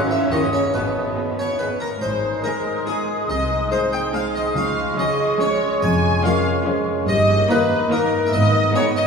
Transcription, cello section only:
0, 0, Header, 1, 2, 480
1, 0, Start_track
1, 0, Key_signature, -4, "major"
1, 0, Tempo, 425532
1, 836, Time_signature, 3, 2, 24, 8
1, 3715, Tempo, 420168
1, 10307, End_track
2, 0, Start_track
2, 0, Title_t, "Cello section"
2, 0, Program_c, 0, 48
2, 0, Note_on_c, 0, 61, 77
2, 836, Note_off_c, 0, 61, 0
2, 841, Note_on_c, 0, 59, 53
2, 2021, Note_off_c, 0, 59, 0
2, 2282, Note_on_c, 0, 44, 68
2, 2660, Note_off_c, 0, 44, 0
2, 3715, Note_on_c, 0, 48, 67
2, 4096, Note_off_c, 0, 48, 0
2, 5166, Note_on_c, 0, 49, 73
2, 5543, Note_off_c, 0, 49, 0
2, 6608, Note_on_c, 0, 41, 84
2, 6985, Note_off_c, 0, 41, 0
2, 8044, Note_on_c, 0, 43, 85
2, 8423, Note_off_c, 0, 43, 0
2, 9479, Note_on_c, 0, 44, 94
2, 9858, Note_off_c, 0, 44, 0
2, 10307, End_track
0, 0, End_of_file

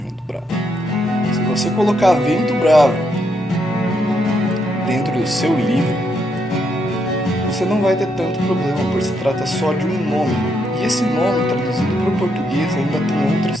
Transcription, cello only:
0, 0, Header, 1, 2, 480
1, 0, Start_track
1, 0, Key_signature, 4, "major"
1, 0, Tempo, 751880
1, 319, Time_signature, 4, 2, 24, 8
1, 8657, End_track
2, 0, Start_track
2, 0, Title_t, "Cello"
2, 0, Program_c, 0, 42
2, 324, Note_on_c, 0, 54, 59
2, 430, Note_off_c, 0, 54, 0
2, 562, Note_on_c, 0, 56, 86
2, 1015, Note_off_c, 0, 56, 0
2, 1045, Note_on_c, 0, 56, 77
2, 1265, Note_off_c, 0, 56, 0
2, 1288, Note_on_c, 0, 59, 82
2, 1978, Note_off_c, 0, 59, 0
2, 2242, Note_on_c, 0, 54, 80
2, 2484, Note_on_c, 0, 56, 93
2, 2493, Note_off_c, 0, 54, 0
2, 2958, Note_on_c, 0, 54, 81
2, 2968, Note_off_c, 0, 56, 0
2, 3194, Note_off_c, 0, 54, 0
2, 3198, Note_on_c, 0, 52, 75
2, 3892, Note_off_c, 0, 52, 0
2, 6079, Note_on_c, 0, 54, 67
2, 6317, Note_on_c, 0, 56, 77
2, 6326, Note_off_c, 0, 54, 0
2, 6553, Note_off_c, 0, 56, 0
2, 6557, Note_on_c, 0, 57, 72
2, 6795, Note_on_c, 0, 59, 87
2, 6804, Note_off_c, 0, 57, 0
2, 7511, Note_off_c, 0, 59, 0
2, 7515, Note_on_c, 0, 56, 71
2, 7969, Note_off_c, 0, 56, 0
2, 7993, Note_on_c, 0, 54, 79
2, 8216, Note_off_c, 0, 54, 0
2, 8231, Note_on_c, 0, 56, 91
2, 8657, Note_off_c, 0, 56, 0
2, 8657, End_track
0, 0, End_of_file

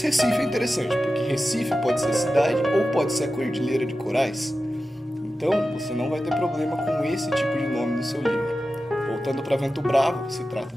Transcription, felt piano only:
0, 0, Header, 1, 2, 480
1, 0, Start_track
1, 0, Key_signature, -6, "major"
1, 0, Tempo, 500000
1, 10258, End_track
2, 0, Start_track
2, 0, Title_t, "Felt piano"
2, 0, Program_c, 0, 0
2, 0, Note_on_c, 0, 73, 73
2, 184, Note_on_c, 0, 75, 100
2, 212, Note_off_c, 0, 73, 0
2, 214, Note_on_c, 0, 77, 72
2, 230, Note_off_c, 0, 75, 0
2, 282, Note_off_c, 0, 77, 0
2, 301, Note_on_c, 0, 75, 83
2, 802, Note_off_c, 0, 75, 0
2, 868, Note_on_c, 0, 73, 85
2, 1645, Note_on_c, 0, 77, 81
2, 1674, Note_off_c, 0, 73, 0
2, 1799, Note_off_c, 0, 77, 0
2, 1810, Note_on_c, 0, 75, 79
2, 1925, Note_off_c, 0, 75, 0
2, 1945, Note_on_c, 0, 73, 74
2, 2050, Note_on_c, 0, 72, 66
2, 2054, Note_off_c, 0, 73, 0
2, 2155, Note_off_c, 0, 72, 0
2, 2174, Note_on_c, 0, 73, 69
2, 2270, Note_off_c, 0, 73, 0
2, 2273, Note_on_c, 0, 70, 63
2, 2383, Note_off_c, 0, 70, 0
2, 2428, Note_on_c, 0, 72, 64
2, 2537, Note_off_c, 0, 72, 0
2, 2538, Note_on_c, 0, 73, 85
2, 4268, Note_off_c, 0, 73, 0
2, 5297, Note_on_c, 0, 75, 86
2, 6062, Note_on_c, 0, 77, 86
2, 6076, Note_off_c, 0, 75, 0
2, 6500, Note_off_c, 0, 77, 0
2, 6515, Note_on_c, 0, 77, 57
2, 6579, Note_off_c, 0, 77, 0
2, 6598, Note_on_c, 0, 75, 67
2, 7029, Note_on_c, 0, 73, 93
2, 7039, Note_off_c, 0, 75, 0
2, 7925, Note_on_c, 0, 70, 88
2, 7938, Note_off_c, 0, 73, 0
2, 8552, Note_on_c, 0, 68, 72
2, 8575, Note_off_c, 0, 70, 0
2, 9450, Note_on_c, 0, 66, 62
2, 9480, Note_off_c, 0, 68, 0
2, 10258, Note_off_c, 0, 66, 0
2, 10258, End_track
0, 0, End_of_file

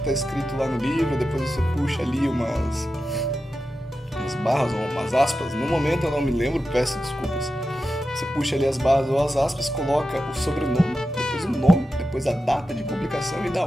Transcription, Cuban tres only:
0, 0, Header, 1, 2, 480
1, 0, Start_track
1, 0, Key_signature, 1, "major"
1, 0, Tempo, 390117
1, 506, Time_signature, 4, 2, 24, 8
1, 16673, End_track
2, 0, Start_track
2, 0, Title_t, "Cuban tres"
2, 0, Program_c, 0, 25
2, 0, Note_on_c, 0, 74, 78
2, 248, Note_off_c, 0, 74, 0
2, 261, Note_on_c, 0, 67, 73
2, 495, Note_on_c, 0, 62, 74
2, 496, Note_off_c, 0, 67, 0
2, 966, Note_off_c, 0, 62, 0
2, 977, Note_on_c, 0, 71, 69
2, 1214, Note_off_c, 0, 71, 0
2, 1218, Note_on_c, 0, 62, 87
2, 1687, Note_off_c, 0, 62, 0
2, 1700, Note_on_c, 0, 66, 81
2, 2168, Note_off_c, 0, 66, 0
2, 2181, Note_on_c, 0, 71, 74
2, 2649, Note_off_c, 0, 71, 0
2, 2661, Note_on_c, 0, 64, 85
2, 3130, Note_off_c, 0, 64, 0
2, 3144, Note_on_c, 0, 66, 74
2, 3378, Note_off_c, 0, 66, 0
2, 3384, Note_on_c, 0, 69, 61
2, 3618, Note_off_c, 0, 69, 0
2, 3621, Note_on_c, 0, 74, 81
2, 4090, Note_off_c, 0, 74, 0
2, 4105, Note_on_c, 0, 67, 83
2, 4339, Note_off_c, 0, 67, 0
2, 4344, Note_on_c, 0, 62, 74
2, 4812, Note_off_c, 0, 62, 0
2, 4826, Note_on_c, 0, 71, 75
2, 5060, Note_off_c, 0, 71, 0
2, 5070, Note_on_c, 0, 62, 88
2, 5535, Note_off_c, 0, 62, 0
2, 5553, Note_on_c, 0, 66, 82
2, 6017, Note_off_c, 0, 66, 0
2, 6034, Note_on_c, 0, 71, 74
2, 6498, Note_off_c, 0, 71, 0
2, 6510, Note_on_c, 0, 64, 90
2, 6976, Note_off_c, 0, 64, 0
2, 6988, Note_on_c, 0, 66, 72
2, 7219, Note_off_c, 0, 66, 0
2, 7224, Note_on_c, 0, 69, 68
2, 7460, Note_off_c, 0, 69, 0
2, 7460, Note_on_c, 0, 74, 78
2, 7931, Note_off_c, 0, 74, 0
2, 7940, Note_on_c, 0, 67, 77
2, 8178, Note_off_c, 0, 67, 0
2, 8184, Note_on_c, 0, 62, 73
2, 8653, Note_off_c, 0, 62, 0
2, 8663, Note_on_c, 0, 71, 77
2, 8900, Note_off_c, 0, 71, 0
2, 8906, Note_on_c, 0, 74, 85
2, 9374, Note_off_c, 0, 74, 0
2, 9384, Note_on_c, 0, 69, 82
2, 9620, Note_off_c, 0, 69, 0
2, 9626, Note_on_c, 0, 74, 71
2, 9857, Note_off_c, 0, 74, 0
2, 9862, Note_on_c, 0, 71, 73
2, 10332, Note_off_c, 0, 71, 0
2, 10343, Note_on_c, 0, 74, 87
2, 10580, Note_off_c, 0, 74, 0
2, 10589, Note_on_c, 0, 67, 76
2, 10822, Note_on_c, 0, 62, 94
2, 10823, Note_off_c, 0, 67, 0
2, 11292, Note_off_c, 0, 62, 0
2, 11303, Note_on_c, 0, 66, 87
2, 11772, Note_off_c, 0, 66, 0
2, 11788, Note_on_c, 0, 74, 80
2, 12021, Note_on_c, 0, 62, 81
2, 12022, Note_off_c, 0, 74, 0
2, 12491, Note_off_c, 0, 62, 0
2, 12511, Note_on_c, 0, 71, 77
2, 12741, Note_off_c, 0, 71, 0
2, 12746, Note_on_c, 0, 74, 83
2, 13213, Note_off_c, 0, 74, 0
2, 13230, Note_on_c, 0, 69, 84
2, 13463, Note_off_c, 0, 69, 0
2, 13470, Note_on_c, 0, 74, 67
2, 13701, Note_off_c, 0, 74, 0
2, 13706, Note_on_c, 0, 71, 74
2, 14173, Note_off_c, 0, 71, 0
2, 14191, Note_on_c, 0, 74, 86
2, 14423, Note_off_c, 0, 74, 0
2, 14426, Note_on_c, 0, 67, 80
2, 14660, Note_off_c, 0, 67, 0
2, 14662, Note_on_c, 0, 62, 89
2, 15131, Note_off_c, 0, 62, 0
2, 15139, Note_on_c, 0, 66, 81
2, 15609, Note_off_c, 0, 66, 0
2, 15617, Note_on_c, 0, 74, 82
2, 15855, Note_off_c, 0, 74, 0
2, 15856, Note_on_c, 0, 62, 77
2, 16327, Note_off_c, 0, 62, 0
2, 16344, Note_on_c, 0, 71, 77
2, 16568, Note_off_c, 0, 71, 0
2, 16573, Note_on_c, 0, 74, 76
2, 16673, Note_off_c, 0, 74, 0
2, 16673, End_track
0, 0, End_of_file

